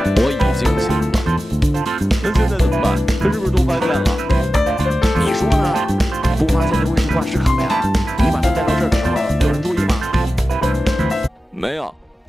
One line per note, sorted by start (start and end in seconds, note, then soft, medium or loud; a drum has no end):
0.00 0.68 E3 medium
0.00 0.67 B3 soft
0.00 0.67 D4 medium
0.00 0.66 E4 medium
0.00 0.64 A4 medium
0.00 0.39 B4 medium
0.00 0.16 C5 medium
0.00 0.67 D5 medium
0.00 0.68 E5 loud
0.05 0.14 G2 medium
0.05 muted clean electric guitar stroke soft
0.05 closed hi-hat soft
0.05 shaker soft
0.16 0.39 C5 medium
0.16 muted clean electric guitar stroke soft
0.16 kick loud
0.16 snare loud
0.16 shaker medium
0.28 muted clean electric guitar stroke soft
0.28 shaker medium
0.39 0.66 C2 medium
0.39 0.55 B3 medium
0.39 0.52 E4 medium
0.39 0.52 G4 medium
0.39 0.63 B4 medium
0.39 0.52 B4 medium
0.39 kick medium
0.39 open hi-hat medium
0.39 high conga medium
0.39 low conga medium
0.53 muted clean electric guitar stroke soft
0.53 closed hi-hat medium
0.53 shaker soft
0.64 0.84 D2 loud
0.64 1.35 F3 medium
0.64 1.35 C4 medium
0.64 1.35 E4 medium
0.64 1.82 A4 medium
0.64 muted clean electric guitar stroke soft
0.64 kick medium
0.64 closed hi-hat medium
0.64 muted conga soft
0.64 shaker medium
0.77 0.87 C4 medium
0.77 0.88 F4 medium
0.77 0.88 A4 medium
0.77 0.89 C5 medium
0.77 closed hi-hat soft
0.77 shaker medium
0.89 1.08 D2 loud
0.89 1.01 C4 medium
0.89 1.02 F4 medium
0.89 1.01 A4 medium
0.89 1.00 C5 medium
0.89 closed hi-hat medium
0.89 muted conga soft
0.89 high conga medium
1.01 muted clean electric guitar stroke soft
1.01 closed hi-hat soft
1.01 high conga medium
1.01 shaker medium
1.13 muted clean electric guitar stroke soft
1.13 kick loud
1.13 snare loud
1.13 shaker medium
1.26 1.36 E2 medium
1.26 1.37 C4 medium
1.26 1.37 F4 medium
1.26 1.38 A4 medium
1.26 1.38 C5 medium
1.26 closed hi-hat soft
1.26 low conga medium
1.26 shaker soft
1.37 open hi-hat soft
1.37 muted conga soft
1.37 high conga medium
1.37 shaker medium
1.50 1.60 D2 medium
1.50 muted clean electric guitar stroke soft
1.50 closed hi-hat soft
1.50 shaker medium
1.62 1.81 D3 loud
1.62 muted clean electric guitar stroke soft
1.62 kick loud
1.62 closed hi-hat medium
1.62 shaker medium
1.74 1.85 C4 soft
1.74 1.85 F4 medium
1.74 1.85 A4 medium
1.74 1.86 C5 medium
1.74 closed hi-hat soft
1.74 shaker medium
1.86 2.02 C4 medium
1.86 1.99 F4 medium
1.86 1.99 A4 medium
1.86 1.98 C5 medium
1.86 closed hi-hat medium
1.86 high conga medium
1.98 2.09 G2 medium
1.98 muted clean electric guitar stroke soft
1.98 closed hi-hat soft
1.98 shaker medium
2.11 muted clean electric guitar stroke soft
2.11 kick loud
2.11 snare loud
2.11 shaker medium
2.23 2.33 C4 medium
2.23 2.34 F4 medium
2.23 2.34 A4 medium
2.23 2.35 C5 medium
2.23 closed hi-hat soft
2.23 shaker medium
2.34 2.54 B1 medium
2.34 2.50 C4 medium
2.34 2.48 F4 medium
2.34 2.48 A4 medium
2.34 2.48 C5 loud
2.34 kick medium
2.34 open hi-hat medium
2.34 muted conga soft
2.34 high conga medium
2.34 low conga medium
2.48 muted clean electric guitar stroke medium
2.48 closed hi-hat medium
2.48 shaker medium
2.59 2.78 C2 medium
2.59 2.93 E3 medium
2.59 2.93 B3 medium
2.59 2.93 D4 medium
2.59 muted clean electric guitar stroke soft
2.59 kick medium
2.59 closed hi-hat medium
2.59 muted conga soft
2.59 shaker medium
2.72 2.83 G3 medium
2.72 2.83 C4 medium
2.72 2.83 E4 medium
2.72 2.84 B4 loud
2.72 shaker medium
2.84 3.03 C2 loud
2.84 2.96 G3 medium
2.84 2.96 C4 medium
2.84 2.96 E4 medium
2.84 2.96 B4 medium
2.84 closed hi-hat medium
2.84 high conga medium
2.96 muted clean electric guitar stroke soft
2.96 closed hi-hat soft
2.96 high conga medium
2.96 shaker soft
3.08 muted clean electric guitar stroke soft
3.08 kick loud
3.08 snare loud
3.08 muted conga soft
3.08 shaker medium
3.20 3.31 D2 medium
3.20 3.31 G3 medium
3.20 3.32 C4 medium
3.20 3.32 E4 medium
3.20 3.32 B4 medium
3.20 low conga medium
3.20 shaker soft
3.32 muted clean electric guitar stroke soft
3.32 open hi-hat soft
3.32 muted conga soft
3.32 high conga medium
3.32 shaker medium
3.45 3.55 C2 medium
3.45 muted clean electric guitar stroke medium
3.45 closed hi-hat soft
3.45 shaker medium
3.56 3.76 C3 medium
3.56 muted clean electric guitar stroke soft
3.56 kick loud
3.56 closed hi-hat medium
3.56 muted conga soft
3.56 shaker medium
3.69 3.79 G3 soft
3.69 3.80 C4 medium
3.69 3.80 E4 medium
3.69 3.80 B4 medium
3.69 snare soft
3.69 shaker medium
3.80 4.03 E3 soft
3.80 4.01 G3 medium
3.80 4.03 B3 soft
3.80 3.94 C4 medium
3.80 4.04 D4 soft
3.80 3.93 E4 medium
3.80 4.32 B4 medium
3.80 3.93 B4 medium
3.80 closed hi-hat medium
3.80 high conga medium
3.94 4.03 G2 medium
3.94 muted clean electric guitar stroke soft
3.94 closed hi-hat soft
3.94 shaker soft
4.05 muted clean electric guitar stroke soft
4.05 kick loud
4.05 snare loud
4.05 muted conga soft
4.05 shaker medium
4.18 4.28 G3 soft
4.18 4.29 C4 medium
4.18 4.29 E4 medium
4.18 4.29 B4 medium
4.18 closed hi-hat soft
4.18 shaker medium
4.29 4.55 C2 medium
4.29 4.45 G3 medium
4.29 4.42 C4 medium
4.29 4.42 E4 medium
4.29 4.41 B4 medium
4.29 4.52 C5 medium
4.29 kick medium
4.29 open hi-hat medium
4.29 muted conga soft
4.29 high conga medium
4.29 low conga medium
4.43 muted clean electric guitar stroke soft
4.43 closed hi-hat medium
4.43 shaker soft
4.53 4.73 D2 loud
4.53 4.68 D5 loud
4.53 muted clean electric guitar stroke soft
4.53 kick medium
4.53 closed hi-hat medium
4.53 muted conga soft
4.53 shaker medium
4.66 4.77 A3 medium
4.66 4.77 D4 medium
4.66 4.78 F4 medium
4.66 4.78 C5 medium
4.66 4.87 D5 medium
4.66 closed hi-hat soft
4.66 shaker medium
4.78 4.97 D2 medium
4.78 4.91 A3 medium
4.78 4.91 D4 medium
4.78 4.90 F4 medium
4.78 4.90 C5 medium
4.78 closed hi-hat medium
4.78 high conga medium
4.78 shaker medium
4.85 5.01 C5 medium
4.90 muted clean electric guitar stroke soft
4.90 closed hi-hat soft
4.90 high conga medium
4.90 shaker soft
5.02 5.27 A4 loud
5.02 muted clean electric guitar stroke soft
5.02 kick loud
5.02 snare loud
5.02 shaker medium
5.15 5.25 E2 medium
5.15 5.25 A3 medium
5.15 5.26 D4 medium
5.15 5.26 F4 medium
5.15 5.26 C5 medium
5.15 closed hi-hat soft
5.15 low conga medium
5.15 shaker soft
5.27 6.45 F3 medium
5.27 6.45 C4 soft
5.27 6.45 E4 medium
5.27 5.32 G4 medium
5.27 open hi-hat medium
5.27 muted conga soft
5.27 high conga medium
5.27 shaker medium
5.39 5.49 D2 medium
5.39 muted clean electric guitar stroke soft
5.39 closed hi-hat soft
5.39 shaker medium
5.50 5.70 D3 medium
5.50 6.69 G5 medium
5.50 muted clean electric guitar stroke soft
5.50 kick loud
5.50 closed hi-hat medium
5.50 shaker medium
5.63 5.72 A3 soft
5.63 5.73 D4 medium
5.63 5.73 F4 medium
5.63 5.74 C5 medium
5.63 snare soft
5.63 closed hi-hat soft
5.63 shaker medium
5.73 5.90 A3 medium
5.73 5.86 D4 medium
5.73 5.85 F4 medium
5.73 5.85 C5 medium
5.73 closed hi-hat medium
5.73 muted conga soft
5.73 high conga medium
5.73 shaker medium
5.86 5.98 G2 medium
5.86 muted clean electric guitar stroke soft
5.86 closed hi-hat soft
5.86 shaker soft
5.98 muted clean electric guitar stroke soft
5.98 kick loud
5.98 snare loud
5.98 shaker medium
6.12 6.21 A3 medium
6.12 6.22 D4 medium
6.12 6.22 F4 medium
6.12 6.23 C5 medium
6.12 shaker medium
6.22 6.43 B1 medium
6.22 6.39 A3 medium
6.22 6.36 D4 medium
6.22 6.35 F4 medium
6.22 6.35 C5 medium
6.22 kick loud
6.22 open hi-hat medium
6.22 muted conga soft
6.22 high conga medium
6.22 low conga medium
6.22 shaker medium
6.36 muted clean electric guitar stroke soft
6.36 closed hi-hat medium
6.36 shaker medium
6.47 6.67 C2 loud
6.47 7.20 E3 medium
6.47 7.20 B3 medium
6.47 7.21 D4 medium
6.47 muted clean electric guitar stroke soft
6.47 kick medium
6.47 closed hi-hat medium
6.47 muted conga soft
6.47 shaker medium
6.60 6.70 G3 medium
6.60 6.70 C4 medium
6.60 6.71 E4 medium
6.60 6.71 B4 medium
6.60 closed hi-hat soft
6.60 shaker medium
6.71 6.92 C2 medium
6.71 6.84 G3 medium
6.71 6.85 C4 medium
6.71 6.84 E4 medium
6.71 6.83 B4 medium
6.71 closed hi-hat medium
6.71 muted conga soft
6.71 high conga medium
6.85 muted clean electric guitar stroke soft
6.85 closed hi-hat soft
6.85 high conga medium
6.85 shaker soft
6.96 muted clean electric guitar stroke soft
6.96 kick loud
6.96 snare loud
6.96 shaker medium
7.09 7.19 D2 medium
7.09 7.20 G3 medium
7.09 7.20 C4 medium
7.09 7.20 E4 medium
7.09 7.21 B4 medium
7.09 low conga medium
7.09 shaker soft
7.21 7.43 E3 soft
7.21 7.44 B3 soft
7.21 7.44 D4 medium
7.21 muted clean electric guitar stroke soft
7.21 open hi-hat medium
7.21 high conga medium
7.21 shaker medium
7.34 7.44 C2 medium
7.34 muted clean electric guitar stroke soft
7.34 closed hi-hat soft
7.34 shaker medium
7.45 7.64 C3 medium
7.45 7.71 C6 medium
7.45 muted clean electric guitar stroke soft
7.45 kick loud
7.45 closed hi-hat medium
7.45 shaker medium
7.58 7.68 G3 medium
7.58 7.69 C4 medium
7.58 7.69 E4 medium
7.58 7.69 B4 medium
7.58 snare soft
7.58 shaker medium
7.69 7.85 G3 medium
7.69 7.82 C4 medium
7.69 7.81 E4 medium
7.69 7.81 B4 medium
7.69 8.20 A5 loud
7.69 closed hi-hat medium
7.69 muted conga soft
7.69 high conga medium
7.82 8.02 G2 medium
7.82 muted clean electric guitar stroke soft
7.82 closed hi-hat soft
7.82 shaker medium
7.94 muted clean electric guitar stroke soft
7.94 kick loud
7.94 snare loud
7.94 muted conga soft
7.94 shaker medium
8.07 8.18 G3 medium
8.07 8.18 C4 medium
8.07 8.18 E4 medium
8.07 8.18 B4 medium
8.07 closed hi-hat soft
8.07 shaker medium
8.18 8.44 E2 medium
8.18 8.34 G3 medium
8.18 8.31 C4 medium
8.18 8.31 E4 medium
8.18 8.30 B4 medium
8.18 8.44 G5 medium
8.18 kick medium
8.18 open hi-hat medium
8.18 muted conga soft
8.18 high conga medium
8.18 low conga medium
8.31 muted clean electric guitar stroke soft
8.31 closed hi-hat medium
8.31 shaker soft
8.43 8.62 D2 medium
8.43 8.76 F3 medium
8.43 8.76 C4 medium
8.43 8.77 E4 medium
8.43 8.69 F5 loud
8.43 muted clean electric guitar stroke soft
8.43 kick medium
8.43 closed hi-hat medium
8.43 muted conga soft
8.43 shaker medium
8.55 8.67 C4 medium
8.55 8.67 F4 medium
8.55 8.67 A4 medium
8.55 8.68 C5 medium
8.55 closed hi-hat soft
8.55 shaker medium
8.68 8.86 D2 loud
8.68 8.80 C4 medium
8.68 8.80 F4 medium
8.68 8.80 A4 medium
8.68 8.80 C5 medium
8.68 8.93 E5 medium
8.68 closed hi-hat medium
8.68 muted conga soft
8.68 high conga medium
8.80 closed hi-hat soft
8.80 high conga medium
8.80 shaker soft
8.92 9.14 D5 medium
8.92 muted clean electric guitar stroke soft
8.92 kick loud
8.92 snare loud
8.92 shaker medium
9.05 9.14 E2 medium
9.05 9.15 C4 medium
9.05 9.15 F4 medium
9.05 9.15 A4 medium
9.05 9.16 C5 medium
9.05 closed hi-hat soft
9.05 low conga medium
9.05 shaker soft
9.16 9.85 E5 medium
9.16 open hi-hat medium
9.16 muted conga soft
9.16 high conga medium
9.16 shaker medium
9.28 9.38 D2 medium
9.28 muted clean electric guitar stroke soft
9.28 closed hi-hat soft
9.28 shaker medium
9.40 9.59 D3 loud
9.40 9.55 C4 medium
9.40 9.53 F4 medium
9.40 9.52 A4 loud
9.40 9.52 C5 loud
9.40 kick loud
9.40 closed hi-hat medium
9.40 shaker medium
9.53 muted clean electric guitar stroke soft
9.53 closed hi-hat soft
9.53 shaker medium
9.64 muted clean electric guitar stroke soft
9.64 closed hi-hat medium
9.64 high conga medium
9.77 9.86 G2 medium
9.77 9.87 C4 medium
9.77 9.87 F4 soft
9.77 9.88 A4 medium
9.77 9.88 C5 medium
9.77 closed hi-hat soft
9.77 shaker medium
9.90 kick loud
9.90 snare loud
9.90 shaker medium
10.01 10.12 C4 medium
10.01 10.12 F4 medium
10.01 10.12 A4 medium
10.01 10.12 C5 medium
10.01 closed hi-hat soft
10.01 shaker medium
10.13 10.38 B1 medium
10.13 10.28 C4 medium
10.13 10.26 F4 medium
10.13 10.26 A4 medium
10.13 10.25 C5 medium
10.13 kick loud
10.13 open hi-hat medium
10.13 high conga medium
10.13 low conga medium
10.27 muted clean electric guitar stroke soft
10.27 closed hi-hat medium
10.27 shaker soft
10.38 10.56 C2 loud
10.38 muted clean electric guitar stroke soft
10.38 kick medium
10.38 closed hi-hat medium
10.38 muted conga soft
10.38 shaker medium
10.50 10.60 G3 medium
10.50 10.60 C4 medium
10.50 10.61 E4 medium
10.50 10.61 B4 medium
10.50 closed hi-hat soft
10.50 shaker medium
10.61 10.81 C2 medium
10.61 10.94 E3 medium
10.61 10.74 G3 medium
10.61 10.95 B3 soft
10.61 10.74 C4 medium
10.61 10.95 D4 medium
10.61 10.73 E4 medium
10.61 10.73 B4 medium
10.61 10.85 C5 medium
10.61 closed hi-hat medium
10.61 muted conga soft
10.61 high conga medium
10.74 muted clean electric guitar stroke medium
10.74 closed hi-hat soft
10.74 high conga medium
10.74 shaker soft
10.85 11.09 C5 medium
10.85 muted clean electric guitar stroke soft
10.85 kick loud
10.85 snare loud
10.85 shaker medium
10.99 11.08 D2 medium
10.99 11.10 G3 medium
10.99 11.10 C4 medium
10.99 11.11 E4 medium
10.99 11.11 B4 medium
10.99 closed hi-hat soft
10.99 low conga medium
10.99 shaker soft
11.10 11.28 E5 medium
11.10 muted clean electric guitar stroke soft
11.10 open hi-hat medium
11.10 muted conga soft
11.10 high conga medium
11.10 shaker medium
11.23 11.28 C2 medium
11.23 muted clean electric guitar stroke soft
11.23 closed hi-hat soft
11.23 shaker medium